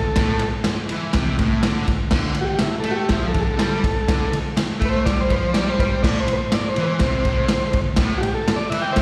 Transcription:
Already playing: A4
0.16 A2, kick, snare, ride
0.39 ride
0.43 muted distorted electric guitar stroke
0.64 muted distorted electric guitar stroke, snare, ride
0.89 E3, ride
1.13 C3, kick, snare, ride
1.38 A2, kick, ride
1.63 D3, snare, ride
1.88 muted distorted electric guitar stroke, kick, ride
2.11 D3, kick, snare, crash
2.35 muted distorted electric guitar stroke, ride
2.41 F#4 G4
2.59 E4, muted distorted electric guitar stroke, snare, ride
2.80 A4, ride
2.85 A3
2.91 F#4
2.96 G4
3.09 F3 E4, kick, snare, ride
3.28 A4
3.34 D3, kick, ride
3.40 G#4
3.45 A4
3.59 G3, snare, ride
3.84 muted distorted electric guitar stroke, kick, ride
4.08 D3, kick, snare, ride
4.32 muted distorted electric guitar stroke, ride
4.57 muted distorted electric guitar stroke, snare, ride
4.80 A3, kick, ride
4.85 B4
4.90 C5
5.05 G3 D5, kick, snare, ride
5.20 C5
5.30 F3 B4, kick, ride
5.36 C5
5.53 G3 D5, snare, ride
5.69 C5
5.79 B4, kick, ride
5.85 C5
6.02 A2 D5, kick, snare, crash
6.20 C5
6.28 muted distorted electric guitar stroke, ride
6.33 B4
6.37 C5
6.52 D5, muted distorted electric guitar stroke, snare, ride
6.69 C5
6.76 E3, ride
6.83 B4 C5
6.99 C3, kick, snare, ride
7.25 A2, kick, ride
7.48 D3, snare, ride
7.73 muted distorted electric guitar stroke, kick, ride
7.96 A2, kick, snare, ride
8.18 F#4 G4
8.23 muted distorted electric guitar stroke, ride
8.35 A4
8.48 muted distorted electric guitar stroke, snare, ride
8.56 D5
8.70 E3 E5, ride
8.82 G5
8.92 C5 E5
8.96 C3, kick, snare, ride

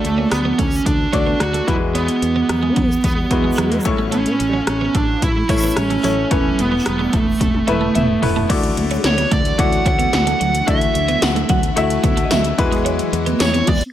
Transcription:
Already playing: D3 A3 D4 F#4 D5
0.04 D2, muted clean electric guitar stroke, closed hi-hat
0.18 C#4
0.31 D2 B3, muted clean electric guitar stroke, cross-stick, closed hi-hat
0.45 B3
0.58 D2 A3 C#4, kick, closed hi-hat
0.86 D2 D4, muted clean electric guitar stroke, kick, closed hi-hat
1.13 D2 A3 C#4 D4 F#4 D5, kick, closed hi-hat
1.27 B3
1.40 D2 F#4, muted clean electric guitar stroke, cross-stick, closed hi-hat
1.53 A3, closed hi-hat
1.67 E2 E3 F#3 G3 E4 F#4 B4, kick, closed hi-hat
1.74 G#3
1.95 B3 C#4, closed hi-hat
2.08 closed hi-hat
2.22 E2, muted clean electric guitar stroke, closed hi-hat
2.36 B3
2.49 E2, muted clean electric guitar stroke, cross-stick, closed hi-hat
2.62 G#3
2.76 E2 F#3, kick, closed hi-hat
3.04 E2 B3, muted clean electric guitar stroke, kick, closed hi-hat
3.31 E2 G#3 B3 E4 F#4 B4, kick, closed hi-hat
3.44 G#3
3.58 E2 F#3, cross-stick, closed hi-hat
3.72 closed hi-hat
3.85 A1 A2 A3 C#4 E4 C#5, muted clean electric guitar stroke, kick, closed hi-hat
3.98 A3
4.12 A3 C#4, closed hi-hat
4.26 closed hi-hat
4.39 A1, muted clean electric guitar stroke, closed hi-hat
4.53 C#4
4.67 A1 C#4, muted clean electric guitar stroke, cross-stick, closed hi-hat
4.81 B3
4.95 A1 A3 D4, kick, closed hi-hat
5.22 A1 E4, muted clean electric guitar stroke, kick, closed hi-hat
5.49 A1 A3 C#4 E4 C#5, kick, closed hi-hat
5.64 B3
5.76 A1 C#4, muted clean electric guitar stroke, cross-stick, closed hi-hat
5.90 A3, closed hi-hat
6.03 A1 F#3 A3 C#4 E4 C#5, closed hi-hat
6.31 E1 E3 A3 B3 C#4 E4 B4, kick, closed hi-hat
6.58 E1 B3, muted clean electric guitar stroke, closed hi-hat
6.72 B3
6.85 E1 B3, muted clean electric guitar stroke, cross-stick, closed hi-hat
6.99 A3
7.13 E1 A3, kick, closed hi-hat
7.40 E1, muted clean electric guitar stroke, kick, closed hi-hat, high tom
7.54 high tom
7.67 E1 A3 B3 E4 B4 E5, closed hi-hat, mid tom
7.81 A3
7.95 E1 B3 E5, closed hi-hat, mid tom
8.22 E1 A3 B3 E4 B4, muted clean electric guitar stroke, floor tom, open hi-hat
8.36 A3, floor tom
8.49 D2 D3 E3 F#3 A3 D4 E4 F#4 D5, kick, closed hi-hat, crash
8.63 closed hi-hat
8.77 D2, muted clean electric guitar stroke, closed hi-hat
8.91 C#4, closed hi-hat
9.04 D2 C#5, muted clean electric guitar stroke, snare, closed hi-hat
9.18 B3, closed hi-hat
9.31 D2 A3 D5, kick, closed hi-hat
9.45 closed hi-hat
9.58 D2 A3 E4 F#4 D5 F#5, muted clean electric guitar stroke, kick, closed hi-hat
9.72 closed hi-hat
9.85 D2 C#4 F#5, kick, closed hi-hat
9.99 B3, closed hi-hat
10.13 D2 F#5, muted clean electric guitar stroke, snare, closed hi-hat
10.27 A3, closed hi-hat
10.40 D2 F#3, closed hi-hat
10.55 closed hi-hat
10.67 D2 D3 A3 D4 E4 F#4 E5, kick, closed hi-hat
10.81 closed hi-hat
10.95 D2, muted clean electric guitar stroke, closed hi-hat
11.08 B3, closed hi-hat
11.22 D2 F#5, muted clean electric guitar stroke, snare, closed hi-hat, tambourine
11.36 A3, closed hi-hat
11.49 D2 F#3 F#5, kick, closed hi-hat
11.63 closed hi-hat
11.76 D2 A3 E4 F#4 E5 F#5, muted clean electric guitar stroke, closed hi-hat
11.90 closed hi-hat
12.04 D2 B3, kick, closed hi-hat
12.17 A3, closed hi-hat
12.25 D#5
12.31 D2 F#3 E5, snare, closed hi-hat, tambourine
12.44 closed hi-hat
12.58 E2 E3 G#3 B3 E4 F#4 B4, muted clean electric guitar stroke, kick, closed hi-hat
12.72 G#3, closed hi-hat
12.85 C#4, closed hi-hat
12.99 closed hi-hat
13.13 E2, muted clean electric guitar stroke, closed hi-hat
13.26 B3, closed hi-hat
13.40 E2 C#5, muted clean electric guitar stroke, snare, closed hi-hat, tambourine
13.54 B3, closed hi-hat
13.67 E2 G#3 D5, kick, closed hi-hat
13.81 closed hi-hat

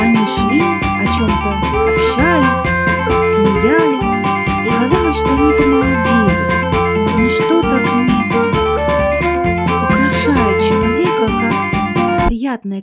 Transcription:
Already playing: F4 G4
0.04 D4, snare
0.14 G4 A4, snare, low agogo
0.27 C4 A4
0.37 G2 A#3 G4, kick, snare
0.49 F4
0.59 D4 G4, snare, low agogo
0.71 F4
0.82 G2 G4, kick, snare
0.94 F4
1.05 E2 A#3 G4, snare, low agogo
1.17 D4 A#4
1.28 D2 F4 A4, kick, snare, low agogo
1.41 G4
1.51 A4
1.62 C4, snare, low agogo
1.72 G4 A4, kick
1.85 D4 F4
1.96 snare, low agogo
2.07 C4 G4
2.17 F2 A3 F4 C5, kick, snare
2.31 A4
2.40 C4 G4, snare, low agogo
2.64 F2 F4 C5, kick, snare
2.86 F2 A3 F4, snare, low agogo
2.98 C4 A4
3.07 F4 G4 A4, kick, snare, low agogo
3.22 F4
3.33 A4, snare
3.44 C4, snare, low agogo
3.52 F4 A4, kick
3.69 D4
3.78 A4, snare, low agogo
3.91 C4 A4
3.97 G4, kick
4.01 G2 A#3 G4
4.13 F4
4.24 D4 G4, snare, low agogo
4.35 F4
4.46 G2 G4, kick, snare
4.58 F4
4.66 G2 A#3 G4 A#4, snare, low agogo
4.81 D4 A#4
4.90 D2 F4 A4, kick, snare, low agogo
5.04 G4
5.13 A4
5.25 C4, snare, low agogo
5.37 G4 A4, kick
5.49 D4 F4
5.58 snare, low agogo
5.72 C4 G4
5.81 F2 A3 F4 C5, kick, snare, muted conga
5.94 A4
6.05 C4 G4, snare, low agogo
6.25 F2 F4 C5, kick, snare, muted conga, high conga
6.49 F2 A3 F4, snare, low agogo
6.62 C4 A4
6.72 F4 G4 A4, kick, snare, muted conga, low agogo
6.85 F4
6.95 A4, muted conga, high conga
7.06 C4, snare, low agogo
7.12 A#4
7.17 F4 A4, kick, high conga
7.30 D4
7.39 A4, snare, low agogo
7.53 C4 A4
7.61 G2 A#3 G4 A#4, kick
7.76 F4
7.84 D4 G4, snare, low agogo
7.98 F4
8.08 G2 G4, kick, snare, muted conga, high conga
8.20 F4
8.30 G2 A#3 G4 A#4, snare, low agogo
8.43 D4 A#4
8.53 D2 F4 A4, kick, snare, muted conga, high conga, low agogo
8.65 G4
8.76 A4 D5, snare, muted conga
8.88 C4, snare, low agogo
8.99 G4, kick, high conga
9.12 D4 F4
9.21 F4, snare, low agogo
9.34 C4, muted clean electric guitar stroke
9.44 F2 A3 F4, kick
9.58 A4
9.66 C4 G4 A4, snare, low agogo
9.80 C5
9.89 F2 F4, kick, snare, muted conga, high conga
10.12 F2 A3 F4, snare, low agogo
10.24 C4 A#4, muted clean electric guitar stroke
10.35 F4 G4 A4, kick, snare, low agogo
10.49 F4
10.59 A4, snare, muted conga, high conga
10.70 C4, snare, low agogo
10.81 F4, kick, high conga
10.94 D4
11.04 A4, snare, low agogo
11.17 C4 A4
11.26 G2 A#3 G4, kick, snare, muted conga
11.40 F4
11.50 D4 G4, snare, low agogo
11.62 F4
11.73 G2 G4, kick, snare, muted conga, high conga
11.85 F4
11.95 G2 A#3 F4 G4, snare, low conga, low agogo
12.08 D4 A#4
12.18 D2 F4 A4, kick, snare, muted conga, high conga, low agogo

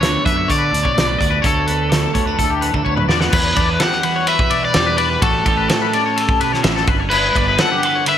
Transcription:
Already playing: D2 B3 C#5
0.01 D3 A4, snare, closed hi-hat
0.25 F#2 D4 B4 E5, kick, closed hi-hat
0.36 C#5
0.48 A2 D3 C#5 D5, kick, closed hi-hat
0.58 B4
0.71 D2 D4 A4, closed hi-hat
0.83 B1 C#5, kick
0.94 B3 D5, snare, closed hi-hat
1.07 B4
1.18 D2 F#4 D5, kick, closed hi-hat
1.30 B4
1.42 D2 C#5, kick, closed hi-hat
1.46 A4
1.67 B3 B4, closed hi-hat
1.89 D3 C#5, snare, closed hi-hat
2.02 A4
2.14 D2 B3 C#5, kick, closed hi-hat
2.26 D4 B4
2.38 D2 A2 A4, kick, closed hi-hat
2.50 G4
2.61 B3 B4, closed hi-hat
2.74 D2 D4 A4, kick
2.85 D2 B3 C#5, kick
2.96 B4, mid tom
3.08 E2 F#4 D5, snare
3.20 F#5, snare
3.30 E2 B4, kick, crash
3.56 E2 D4 D5, kick, ride
3.69 B4
3.79 G3 A4 F#5, snare, ride
3.91 G4, snare
4.03 E3 B4, ride
4.16 C#5
4.27 F#4 B4 E5, ride
4.39 kick
4.50 B2 D5, ride
4.63 B4 D5
4.74 E2 G3 G4, snare, ride
4.86 B4
4.97 D4 B4 D5, ride
5.10 B4
5.22 A1 A2 F#4 A4, kick, ride
5.45 A1 G4 A4, kick, ride
5.57 B4
5.68 E4 C#5, snare, ride
5.82 B4
5.93 C#4 D5, ride
6.06 C#5
6.16 G4 A4, ride
6.29 kick
6.40 B2 B4, ride
6.52 C#5, snare
6.63 A1 A2 E5, snare, ride
6.76 A4, snare
6.87 G1 G2 B4, kick, ride
7.00 C#5
7.10 E4 B4, crash
7.35 G1 B3 D5, kick, ride
7.48 B4
7.58 D3 A4 F#5, snare, ride
7.72 G4
7.83 A4 B4, ride
7.95 C#5
8.06 D3 B4 E5, ride

